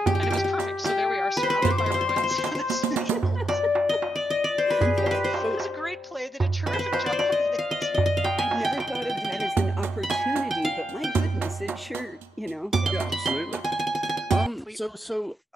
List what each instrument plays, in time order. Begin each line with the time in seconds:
Already playing: qanun G#4
0.06 qanun G4, flute G5, riq, darbuka dum
0.15 qanun G4
0.23 qanun G4
0.31 qanun G4, riq, darbuka tek
0.37 qanun G4
0.44 qanun G4
0.59 riq, darbuka tek
0.84 qanun G4, flute G5, riq, darbuka tek
1.37 qanun B4, flute B5, riq, darbuka ka
1.43 qanun C5
1.50 qanun B4
1.62 qanun C5, flute C6, riq, darbuka dum
1.70 qanun C5, flute D6
1.78 qanun C5, flute C6
1.86 qanun C5
1.90 qanun C5, riq, darbuka tek
2.01 qanun C5
2.09 qanun C5
2.16 qanun C5, riq, darbuka tek
2.23 qanun C5
2.31 qanun C5
2.38 qanun C5
2.44 qanun C5, riq, darbuka tek
2.55 qanun C5
2.70 riq, darbuka tek
2.83 riq, darbuka ka
2.96 riq, darbuka tek
3.09 riq, darbuka ka
3.23 darbuka dum
3.48 qanun D5, darbuka tek
3.75 darbuka tek
3.89 qanun D#5
4.02 darbuka tek
4.16 qanun D5
4.28 qanun D#5, darbuka ka
4.44 qanun D5
4.55 qanun C5, darbuka ka
4.70 qanun B4
4.81 qanun G#4, darbuka dum
4.98 qanun G4
5.06 qanun C5, darbuka tek
5.11 qanun B4
5.24 qanun C5
5.34 darbuka tek
5.60 darbuka tek
5.87 darbuka ka
6.13 darbuka ka
6.40 darbuka dum
6.66 qanun B4, darbuka tek
6.73 qanun C5
6.79 qanun B4
6.93 qanun C5, darbuka tek
7.06 qanun D5
7.13 qanun C5
7.19 qanun D5, darbuka tek
7.32 qanun D#5
7.46 darbuka ka
7.59 qanun F5
7.71 qanun D#5, darbuka ka
7.82 qanun D5
7.94 qanun D#5, darbuka dum
8.06 qanun D#5
8.17 qanun F5
8.24 qanun G5, darbuka tek
8.38 qanun G#5
8.51 darbuka tek
8.65 qanun G5
8.73 qanun G5
8.78 qanun G5, darbuka tek
8.88 qanun G5
8.95 qanun G5
9.02 qanun G5, darbuka ka
9.09 qanun G5
9.17 qanun G5
9.24 qanun G5
9.30 qanun G5, darbuka ka
9.40 qanun G5
9.57 riq, darbuka dum
9.83 riq, darbuka tek
10.03 qanun B5
10.10 qanun G#5, riq, darbuka tek
10.36 riq, darbuka tek
10.51 qanun G5
10.62 qanun F5, riq, darbuka ka
10.89 riq, darbuka ka
11.04 qanun G5
11.15 riq, darbuka dum
11.41 riq, darbuka tek
11.68 riq, darbuka tek
11.94 riq, darbuka tek
12.21 riq, darbuka ka
12.47 riq, darbuka ka
12.73 qanun D6, riq, darbuka dum
12.86 qanun C6
13.00 riq, darbuka tek
13.12 qanun B5
13.26 qanun C6, riq, darbuka tek
13.53 riq, darbuka tek
13.64 qanun G#5
13.72 qanun G#5
13.79 qanun G#5, riq
13.87 qanun G#5
13.95 qanun G#5
14.03 qanun G#5, riq, darbuka ka
14.09 qanun G#5
14.17 qanun G#5
14.31 qanun G5, riq, darbuka dum